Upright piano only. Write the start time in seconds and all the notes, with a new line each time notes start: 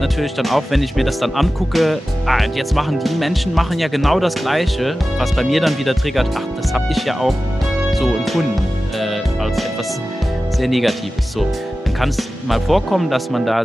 Already playing: E3 G3 B3 E4 G4
0.95 E3 G3 B3 E4 G4
2.06 E3 G3 B3 E4 G4
2.39 E3 G3 B3 E4 G4
2.90 E3 G3 B3 E4 G4
4.01 E3 G3 B3 E4 G4
4.35 E3 G3 B3 E4 G4
4.66 E3 G3 B3 E4 G4
5.00 E3 F#3 A3 C#4 E4
6.16 E3 F#3 A3 C#4 E4
7.28 E3 F#3 A3 C#4 E4
7.59 E3 F#3 A3 C#4 E4
8.12 E3 F#3 A3 C#4 E4
9.24 E3 F#3 A3 C#4 E4
9.56 E3 F#3 A3 C#4 E4
9.89 E3 F#3 A3 C#4 E4
10.21 E3 G3 B3 E4 G4
11.38 E3 G3 B3 E4 G4
12.50 E3 G3 B3 E4 G4
12.82 E3 G3 B3 E4 G4
13.34 E3 G3 B3 E4 G4